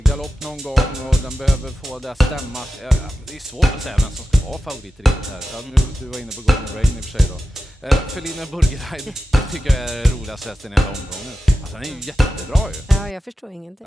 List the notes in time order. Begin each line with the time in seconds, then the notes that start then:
0.06 kick, closed hi-hat, cabasa
0.24 closed hi-hat
0.41 closed hi-hat, cabasa
0.59 cabasa
0.76 kick, cross-stick, closed hi-hat
0.94 closed hi-hat, cabasa
1.13 kick, closed hi-hat, cabasa
1.31 cabasa
1.48 kick, closed hi-hat, cabasa
1.67 closed hi-hat
1.84 closed hi-hat, cabasa
2.03 closed hi-hat
2.20 kick, cross-stick, closed hi-hat
2.38 closed hi-hat, cabasa
2.55 open hi-hat, cabasa
2.74 closed hi-hat
2.91 kick, closed hi-hat, cabasa
3.09 closed hi-hat
3.27 closed hi-hat, cabasa
3.45 closed hi-hat, cabasa
3.62 kick, cross-stick, closed hi-hat
3.81 closed hi-hat, cabasa
3.98 kick, closed hi-hat, cabasa
4.16 closed hi-hat, cabasa
4.33 kick, closed hi-hat, cabasa
4.53 closed hi-hat
4.70 closed hi-hat, cabasa
5.06 kick, cross-stick, closed hi-hat
5.23 closed hi-hat, cabasa
5.41 open hi-hat, cabasa
5.59 closed hi-hat
5.77 kick, closed hi-hat, cabasa
5.95 closed hi-hat
6.13 closed hi-hat, cabasa
6.31 closed hi-hat, cabasa
6.48 kick, cross-stick, closed hi-hat
6.67 closed hi-hat, cabasa
6.84 kick, closed hi-hat, cabasa
7.02 closed hi-hat, cabasa
7.19 kick, closed hi-hat, cabasa
7.39 closed hi-hat
7.56 closed hi-hat, cabasa
7.91 kick, cross-stick, closed hi-hat
8.09 closed hi-hat, cabasa
8.26 open hi-hat, cabasa
8.44 closed hi-hat
8.62 kick, closed hi-hat, cabasa
8.80 closed hi-hat
8.99 closed hi-hat, cabasa
9.16 closed hi-hat, cabasa
9.33 kick, cross-stick, closed hi-hat
9.51 closed hi-hat, cabasa
9.69 kick, closed hi-hat, cabasa
9.87 closed hi-hat, cabasa
10.05 kick, closed hi-hat, cabasa
10.24 closed hi-hat
10.41 closed hi-hat, cabasa
10.60 closed hi-hat
10.77 kick, cross-stick, closed hi-hat
10.94 closed hi-hat, cabasa
11.12 open hi-hat, cabasa
11.48 kick, closed hi-hat, cabasa
11.66 closed hi-hat
11.84 closed hi-hat, cabasa
12.02 cabasa
12.19 kick, cross-stick, closed hi-hat
12.38 closed hi-hat, cabasa
12.55 kick, closed hi-hat, cabasa
12.73 closed hi-hat, cabasa
12.91 kick, closed hi-hat, cabasa